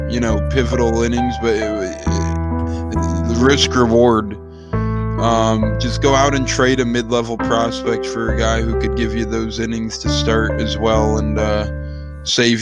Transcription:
Already playing: D2 D4 C5
0.29 D2 D5
0.73 C5
1.17 G5
1.62 E5
2.06 E2 E3
2.51 B3
2.95 E2 E4
3.40 G4
4.73 A1 A3
5.18 E4
5.62 A1 C5
6.06 E4
7.39 C2 C4
7.84 G4
8.28 C2 C5
8.72 G4
10.06 D2 D4
10.50 C5
10.94 D2 D4
11.38 C5

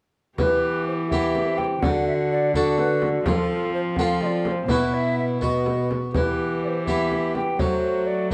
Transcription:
0.37 E3 B3 G4 B4, frame drum
0.87 C5
1.10 B3 E4 G4 E5, frame drum
1.35 frame drum
1.47 C4
1.58 G5, frame drum
1.82 D3 D4 F#4 F#5, frame drum
2.07 E5
2.32 D5
2.54 D4 F#4 A4 D5, frame drum
2.78 B4, frame drum
3.02 A4, frame drum
3.26 F3 C4 F4 A4, frame drum
3.74 C5
3.96 C4 F4 A4 F#5, frame drum
4.02 F5
4.21 D#5, frame drum
4.26 D5
4.45 D5, frame drum
4.52 C5
4.68 B2 B3 E4 F#4 B4, frame drum
4.94 E5
5.19 E5
5.40 B3 F#4 D#5, frame drum
5.66 frame drum
5.91 frame drum
6.13 E3 B3 G4 B4, frame drum
6.64 D5
6.68 C5
6.87 B3 E4 G4 E5, frame drum
7.12 frame drum
7.35 G5, frame drum
7.59 F#3 A3 F#4 C5, frame drum
8.07 D5

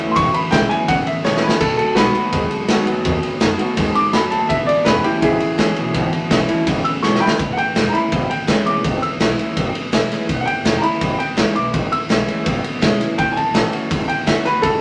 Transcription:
Already playing: E2 A2 E3 A3 C#4 F#4
0.11 E2 C6
0.16 E1 B2 C#6, kick, ride
0.34 B5, muted upright bass stroke, ride
0.51 B1 E2 C#3 E3 G#3 C#4 E4 G5, kick, snare, ride
0.69 E2 B2 C#4 E4 G#5, muted upright bass stroke, ride
0.88 G#1 E2 B2 C#3 F#5, kick, snare, ride
1.06 E5, muted upright bass stroke, ride
1.24 B1 E2 B2 E3 G#3 C#4 E4 C#5, snare
1.37 snare
1.42 A1 E2 B2 C#4 E4 B4
1.49 snare
1.60 B1 B2 F#3 A4, kick, crash, ride
1.77 D#2 A4, ride
1.95 B1 B2 D#3 G#3 B3 F#4 B4, snare, ride
2.14 B2 F#3 B3 F#4, muted upright bass stroke, ride
2.32 D#2 F#2 B2 G#3, kick, snare, ride
2.51 ride
2.68 D#2 B2 D#3 F#3 G#3 B3 F#4, snare, ride
2.86 F#2 B2 F#3 B3 F#4, ride
3.04 D#2 B2 F#3, kick, ride
3.23 muted upright bass stroke, ride
3.40 F#2 B2 D#3 G#3 B3 F#4, kick, snare, ride
3.58 B2 F#3 B3 F#4, muted upright bass stroke, ride
3.77 D#2 G#2 B2 G#3, kick, snare, ride
3.95 D6, muted upright bass stroke, ride
4.13 F#2 B2 F#3 B5, snare, ride
4.31 D#2 B2 F#3 A5, ride
4.49 E1 E2 B2 E5, kick, ride
4.66 G#1 D5, ride
4.85 E1 E2 C#3 E3 G#3 C#4 E4 B4, snare, ride
5.03 E2 B2 C#4 E4 G4, muted upright bass stroke, ride
5.22 G#1 E2 B2 C#3 E4 G#4, kick, ride
5.40 muted upright bass stroke, ride
5.58 G#1 E2 B2 E3 G#3 C#4 E4, snare, ride
5.76 B1 E2 B2 C#4 E4, ride
5.94 G#1 E2 B2, kick, ride
6.13 muted upright bass stroke, ride
6.30 B1 E2 C#3 E3 G#3 C#4 E4, kick, snare, ride
6.48 E2 B2 C#4 E4, ride
6.66 G#1 E2 B2 C#3, kick, snare, ride
6.84 E6, muted upright bass stroke, ride
7.03 B1 E2 B2 E3 G#3 C#4 E4 C#6, snare
7.15 snare
7.20 G#1 E2 B2 C#4 E4 G5 B5
7.27 snare
7.39 E1 E2, kick, ride
7.53 F#5
7.57 G#1 G5, ride
7.75 E1 E3 G#3 C#4 E4, snare, ride
7.89 A#5
7.93 C#4 E4 B5, muted upright bass stroke, ride
8.12 G#1 B2, kick, ride
8.30 G5, muted upright bass stroke, ride
8.47 G#1 E3 G#3 C#4 E4, kick, snare, ride
8.66 B1 D6, ride
8.84 G#1 E2, kick, ride
9.02 E6, muted upright bass stroke, ride
9.20 B1 E3 G#3 C#4 E4, snare, ride
9.39 C#4 E4, ride
9.57 G#1 B2, kick, ride
9.74 muted upright bass stroke, ride
9.92 B1 E3 G#3 C#4 E4, kick, snare, ride
10.11 G#1, snare, ride
10.29 E1 E2, kick, ride
10.41 F#5
10.45 G#1 G5, ride
10.64 E1 E3 G#3 C#4 E4, snare, ride
10.78 A#5
10.82 C#4 E4 B5, muted upright bass stroke, ride
11.01 G#1 B2, kick, ride
11.19 G5, muted upright bass stroke, ride
11.37 G#1 E3 G#3 C#4 E4, kick, snare, ride
11.55 B1 C#4 E4 D6, ride
11.73 G#1 E2, kick, ride
11.91 E6, muted upright bass stroke, ride
12.09 B1 E3 G#3 C#4 E4, snare, ride
12.27 muted upright bass stroke, ride
12.46 G#1 B2, kick, ride
12.64 muted upright bass stroke, ride
12.81 B1 E3 G#3 C#4 E4, kick, snare, ride
13.00 G#1 C#4 E4, snare, ride
13.18 A1 A2 G5, kick, ride
13.32 G#5
13.36 C#2 A5, ride
13.54 A1 E3 A3 C#4 F#4, snare, ride
13.72 C#4 F#4, muted upright bass stroke, ride
13.91 C#2 E2, kick, ride
14.08 G5, muted upright bass stroke, ride
14.27 C#2 E3 A3 C#4 F#4 E5, kick, snare, ride
14.45 E2 C#4 F#4 B4, snare, ride
14.62 C#2 A2 A4, kick, ride

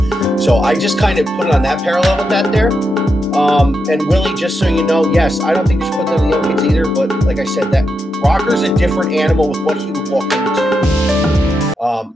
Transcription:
Already playing: G3 C4 D4 F4 A4
0.12 cross-stick, high agogo, shaker
0.21 G3 C4 D4 F4, shaker
0.25 C5
0.38 shaker
0.49 kick, shaker
0.64 high agogo, shaker
0.75 shaker
0.90 high agogo, shaker
1.00 kick, low woodblock, shaker
1.15 shaker
1.26 A5, high agogo, shaker
1.41 cross-stick, shaker
1.52 G5, kick, shaker
1.67 high agogo, shaker
1.78 shaker
1.93 high agogo, shaker
2.04 F5, kick, clap, low woodblock, shaker
2.19 cross-stick, high agogo, shaker
2.29 G3 C4 D4 F4 C5, cross-stick, shaker
2.45 cross-stick, shaker
2.54 G3 C4 D4 E4, kick, shaker
2.58 A4
2.71 high agogo, shaker
2.82 shaker
2.97 cross-stick, high agogo, shaker
3.08 kick, shaker
3.22 shaker
3.33 high agogo, shaker
3.48 cross-stick, shaker
3.59 kick, shaker
3.74 high agogo
3.85 shaker
4.00 high agogo, shaker
4.11 kick, shaker
4.25 cross-stick, high agogo, shaker
4.36 shaker
4.52 shaker
4.61 G3 C4 D4 E4, kick, shaker
4.65 B4
4.77 high agogo, shaker
4.89 shaker
5.03 high agogo, shaker
5.14 kick, shaker
5.29 shaker
5.40 high agogo, shaker
5.55 cross-stick, shaker
5.66 kick, shaker
5.81 B4 G5, high agogo
5.92 C5 A5, shaker
6.07 G4 E5, high agogo, shaker
6.18 D5, kick, shaker
6.32 E4 C5, cross-stick, high agogo, shaker
6.42 G3 C4 D4 F4, cross-stick, shaker
6.46 A4
6.58 cross-stick, shaker
6.69 kick, swell, shaker
6.84 high agogo, shaker
6.95 shaker
7.10 cross-stick, high agogo, shaker
7.21 kick, shaker
7.36 shaker
7.47 high agogo, shaker
7.62 cross-stick, shaker
7.73 kick, shaker
7.88 high agogo
7.99 shaker
8.13 high agogo, shaker
8.24 kick, shaker
8.39 cross-stick, high agogo, shaker
8.49 G3 C4 D4 F4, shaker
8.53 A4
8.66 shaker
8.76 kick, shaker
8.91 high agogo, shaker
9.02 shaker
9.17 high agogo, shaker
9.28 kick, low woodblock, shaker
9.43 shaker
9.54 high agogo, shaker
9.69 cross-stick, shaker
9.80 shaker
9.95 high agogo, shaker
10.06 shaker
10.21 high agogo, shaker
10.31 A4, clap, low woodblock, shaker
10.46 cross-stick, high agogo, shaker
10.57 C5, cross-stick, shaker
10.72 cross-stick, shaker
10.81 D2 D3 G3 C4 D4 E4, kick, crash, downlifter, shaker
10.86 A4
10.98 shaker
11.09 D5, open hi-hat, shaker
11.24 D2, cross-stick, shaker
11.35 kick, shaker
11.50 shaker
11.61 open hi-hat, shaker

